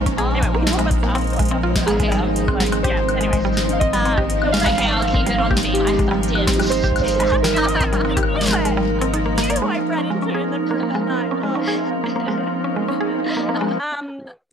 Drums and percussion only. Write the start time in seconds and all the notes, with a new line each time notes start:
0.06 kick, closed hi-hat
0.18 closed hi-hat
0.42 kick, closed hi-hat
0.67 snare, closed hi-hat
0.73 closed hi-hat
0.79 closed hi-hat
0.91 kick, closed hi-hat
1.15 closed hi-hat
1.18 closed hi-hat
1.21 closed hi-hat
1.24 closed hi-hat
1.27 closed hi-hat
1.30 closed hi-hat
1.33 closed hi-hat
1.36 kick, closed hi-hat
1.39 closed hi-hat
1.42 closed hi-hat
1.45 closed hi-hat
1.48 closed hi-hat
1.76 kick, snare, closed hi-hat
1.88 closed hi-hat
2.00 kick, closed hi-hat
2.12 closed hi-hat
2.36 closed hi-hat
2.48 kick, high woodblock
2.60 snare
2.66 closed hi-hat
2.72 closed hi-hat, high woodblock
2.84 kick, closed hi-hat
3.09 closed hi-hat, high woodblock
3.21 closed hi-hat
3.33 kick, closed hi-hat
3.57 snare
3.69 closed hi-hat
3.81 kick, closed hi-hat
3.93 closed hi-hat
4.05 closed hi-hat
4.17 kick, high woodblock
4.30 closed hi-hat
4.42 high woodblock
4.54 snare, closed hi-hat
4.57 snare
4.60 snare, closed hi-hat
4.63 kick, snare
4.66 snare, closed hi-hat, high woodblock
4.69 snare
4.72 snare
4.75 snare, closed hi-hat
5.02 closed hi-hat
5.14 kick
5.26 closed hi-hat
5.51 kick
5.57 snare
5.63 closed hi-hat
5.75 closed hi-hat
5.87 closed hi-hat
5.99 kick, closed hi-hat
6.23 closed hi-hat
6.35 high woodblock
6.47 kick, snare, closed hi-hat
6.53 closed hi-hat
6.60 closed hi-hat, high woodblock
6.72 closed hi-hat
6.84 kick
6.92 kick
6.96 kick, closed hi-hat, high woodblock
7.08 closed hi-hat
7.20 closed hi-hat
7.32 kick
7.44 snare
7.56 closed hi-hat
7.68 closed hi-hat
7.80 kick, closed hi-hat
7.93 closed hi-hat
8.05 high woodblock
8.17 kick, closed hi-hat
8.23 high woodblock
8.41 snare, closed hi-hat
8.43 snare
8.46 snare, closed hi-hat
8.48 snare
8.51 snare, closed hi-hat, high woodblock
8.65 closed hi-hat
9.01 closed hi-hat
9.14 closed hi-hat
9.38 snare, closed hi-hat
9.44 closed hi-hat
9.50 closed hi-hat
9.56 closed hi-hat